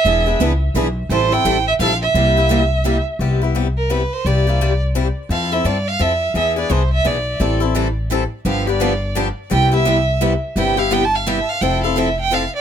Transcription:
X:1
M:3/4
L:1/16
Q:"Swing" 1/4=171
K:Cmix
V:1 name="Violin"
e4 z8 | c2 g4 e2 f2 e2- | e8- e2 z2 | [K:C] z6 _B2 =B2 c2 |
d6 z6 | f2 e2 d2 f2 e4 | e2 d2 c2 e2 d4- | d2 z8 z2 |
f2 d6 z4 | g2 e6 z4 | g2 f2 (3g2 a2 f2 e2 f2 | [K:F] g2 f2 e2 g2 f2 d2 |]
V:2 name="Steel-string acoustic guitar"
[E,=B,D^G]2 [B,DG]2 [E,B,DG] z3 [E,B,DG] z3 | [E,G,CEA]2 [CEA]2 [E,G,CEA] z3 [E,G,CEA] z3 | [C,G,B,EG]2 [B,EG]2 [C,G,B,EG] z3 [C,G,B,EG] z3 | [K:C] [C,G,B,EG]2 [B,EG]2 [C,G,B,EG] z3 [C,G,B,EG] z3 |
[C,G,_B,EG]2 [B,EG]2 [C,G,B,EG] z3 [C,G,B,EG] z3 | [F,CEA]2 [CEA]2 [F,CEA] z3 [F,CEA] z3 | [E,B,D^G]2 [B,DG]2 [E,B,DG] z3 [E,B,DG] z3 | [E,G,CEA]2 [CEA]2 [E,G,CEA] z3 [E,G,CEA] z3 |
[D,F,B,DG]2 [B,DG]2 [D,F,B,DG] z3 [D,F,B,DG] z3 | [C,G,B,EG]2 [B,EG]2 [C,G,B,EG] z3 [C,G,B,EG] z3 | [C,G,B,EG]2 [B,EG]2 [C,G,B,EG] z3 [C,G,B,EG] z3 | [K:F] [F,CEA]2 [CEA]2 [F,CEA] z3 [F,CEA] z3 |]
V:3 name="Steel-string acoustic guitar"
[E,=B,D^G=B]2 z2 [E,B,DGB] z3 [E,B,DGB] z3 | [E,G,CEA]2 z2 [E,G,CEA] z3 [E,G,CEA] z3 | [C,G,B,EG]2 z2 [C,G,B,EG] z3 [C,G,B,EG] z3 | [K:C] z12 |
z12 | z12 | z12 | [E,G,CEA]2 z2 [E,G,CEA] z3 [E,G,CEA] z3 |
[D,F,B,DG]2 z2 [D,F,B,DG] z3 [D,F,B,DG] z3 | [C,G,B,EG]2 z2 [C,G,B,EG] z3 [C,G,B,EG] z3 | [C,G,B,EG]2 z2 [C,G,B,EG] z3 [C,G,B,EG] z3 | [K:F] [F,CEA]2 z2 [F,CEA] z3 [F,CEA] z3 |]
V:4 name="Upright bass" clef=bass
E,,,4 _D,,4 =B,,,4 | A,,,4 A,,,4 B,,,4 | C,,12 | [K:C] C,,12 |
C,,12 | F,,4 G,,4 F,,4 | E,,4 C,,4 B,,,4 | A,,,12 |
G,,,12 | C,,12 | G,,,12 | [K:F] F,,,12 |]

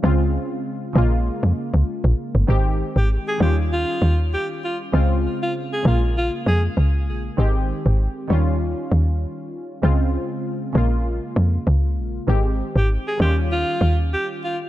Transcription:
X:1
M:4/4
L:1/16
Q:"Swing 16ths" 1/4=98
K:Bbdor
V:1 name="Alto saxophone"
z16 | z3 G z A G z F3 z G z F z | z3 F z A F z F z A z4 z | z16 |
z16 | z3 G z A G z F3 z G z F z |]
V:2 name="Synth keys"
[D,A,CF]6 [D,A,B,F]8- [D,A,B,F]2 | [E,A,CG]6 [E,G,DF]8- [E,G,DF]2 | [D,A,CF]6 [D,A,B,F]8- [D,A,B,F]2 | [E,A,CG]6 [E,G,DF]8- [E,G,DF]2 |
[D,A,CF]6 [D,A,B,F]8- [D,A,B,F]2 | [E,A,CG]6 [E,G,DF]8- [E,G,DF]2 |]
V:3 name="Log drum bass" clef=bass
D,,3 z3 B,,,3 F,, z D,, z B,,, z G,,, | A,,,3 A,,,2 z E,,4 E,,3 z3 | D,,3 z3 B,,,4 F,,2 D,,2 B,,,2 | A,,,3 A,,,2 z E,,4 E,,3 z3 |
D,,3 z3 B,,,4 F,,2 D,,2 B,,,2 | A,,,3 A,,,2 z E,,4 E,,3 z3 |]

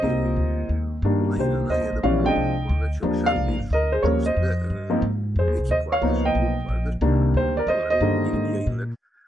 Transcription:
X:1
M:3/4
L:1/8
Q:"Swing" 1/4=180
K:Cm
V:1 name="Grand piano"
[ce]4 z2 | z2 [Gc]2 [ce]2 | [df] [eg]4 z | z [df]2 z [Be] [Ac] |
[B_d] [ce]4 z | z2 [Ac]2 [ce] [_df]- | [_df] [eg]4 z | z2 [Gc] [Bd] [ce] [ce]- |
[ce]4 z2 |]
V:2 name="Grand piano"
[G,B,CE]4- [G,B,CE] z | [E,G,B,D]4- [E,G,B,D] z | [=E,G,=B,_D] [F,A,C=D]2 z3 | [F,G,B,D]3 z3 |
[F,G,B,_D] z4 [F,B,CE] | z6 | [F,B,_CE]3 z3 | [E,G,B,D]3 z3 |
[D,E,G,B,]3 z3 |]
V:3 name="Upright bass" clef=bass
C,,2 D,,2 E,,2 | G,,2 C,,2 (3E,, C,, B,,, | B,,,2 C,,2 D,,2 | E,,2 (3C,, B,,, G,,, D,,2 |
E,,2 F,,2 G,,2 | A,,2 (3F,, E,, C,, E,,2 | _D,,2 _C,,2 B,,,2 | C,,2 D,,2 E,,2 |
G,,2 A,,2 B,,2 |]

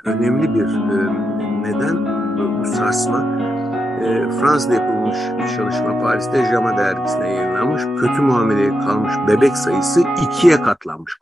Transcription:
X:1
M:4/4
L:1/8
Q:"Swing 16ths" 1/4=90
K:Alyd
V:1 name="Clean electric guitar"
[A,,E] C G, E G, C E G, | [^A,,F] C ^A, F A, C F A, | [B,,F] D B, F B, D F B, | [C,G] C B, G B, C G B, |]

